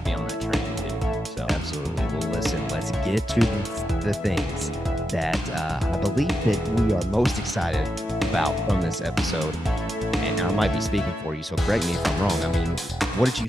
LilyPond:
<<
  \new Staff \with { instrumentName = "Analog polysynth" } { \time 4/4 \key a \major \tempo 4 = 125 <a e' a' cis'' e''>2 <a e' a' cis'' e''>16 r4. r16 | <a e' a' cis'' e''>2 <a e' a' cis'' e''>16 r8 <a e' a' cis'' e''>4~ <a e' a' cis'' e''>16 | <e e' gis' b' e''>2 <e e' gis' b' e''>16 r4. r16 | <e e' gis' b' e''>2 <e e' gis' b' e''>16 r4. r16 |
<a e' a' cis'' e''>2 <a e' a' cis'' e''>16 r4. r16 | <a e' a' cis'' e''>2 <a e' a' cis'' e''>16 r8 <a e' a' cis'' e''>16 r4 | <e e' gis' b' e''>2 <e e' gis' b' e''>16 r4. r16 | }
  \new Staff \with { instrumentName = "Picked electric bass" } { \clef bass \time 4/4 \key a \major a,,16 a,,16 r16 a,,16 a,,16 a,,16 e,,16 a,,16 a,,16 a,,16 r16 a,,16 e,16 e,16 r16 e,16 | a,,16 a,,16 r16 a,,16 a,,16 a,,16 a,,16 a,,16 cis,16 a,16 r16 cis,16 e,,16 e,,16 r16 e,,16 | e,,16 e,,16 r16 e,,16 e,,16 e,,16 d,16 e,,16 e,,16 e,,16 r16 e,,16 b,,16 b,,16 r16 b,,16 | e,,16 e,,16 r16 e,,16 r16 e,,16 e,,16 e,,16 e,,16 d,16 r16 e,,16 r16 e,,16 r16 e,,16 |
a,,16 a,,16 r16 a,,16 a,,16 a,,16 e,,16 a,,16 a,,16 a,,16 r16 a,,16 e,16 e,16 r16 e,16 | a,,16 a,,16 r16 a,,16 a,,16 a,,16 a,,16 a,,16 cis,16 a,16 r16 cis,16 r4 | e,,16 e,,16 r16 e,,16 r16 e,,16 d,16 e,,16 e,,16 e,,16 r16 e,,16 b,,16 b,,16 r16 b,,16 | }
  \new DrumStaff \with { instrumentName = "Drums" } \drummode { \time 4/4 <hh bd>16 hh16 hh16 hh16 <hh bd sn>16 hh16 hh16 hh16 <hh bd>16 hh16 hh16 hh16 <hh bd sn>16 hh16 hh16 hh16 | <hh bd>16 hh16 hh16 hh16 <hh bd sn>16 hh16 hh16 hh16 <hh bd>16 hh16 <hh bd>16 hh16 <hh bd sn>16 hh16 hh16 hh16 | <hh bd>16 hh16 hh16 hh16 <hh bd sn>16 hh16 hh16 hh16 <hh bd>16 hh16 hh16 hh16 <hh bd sn>16 hh16 hh16 hh16 | <hh bd>16 hh16 hh16 hh16 <hh bd sn>16 hh16 hh16 hh16 <hh bd>16 hh16 <hh bd>16 hh16 <hh bd sn>16 hh16 hh16 hh16 |
<hh bd>16 hh16 hh16 hh16 <hh bd sn>16 hh16 hh16 hh16 <hh bd>16 hh16 hh16 hh16 <hh bd sn>16 hh16 hh16 hh16 | <hh bd>16 hh16 hh16 hh16 <hh bd sn>16 hh16 hh16 hh16 <hh bd>16 hh16 <hh bd>16 hh16 r4 | <cymc hh bd tamb>16 hh16 <hho tamb>16 <hh tamb>16 <hc hh bd sn tamb>16 hh16 <hho tamb>16 <hh tamb>16 <hh bd tamb>16 hh16 <hho tamb>16 <hh tamb>16 <hc hh bd sn tamb>16 hh16 <hho tamb>16 <hh tamb>16 | }
>>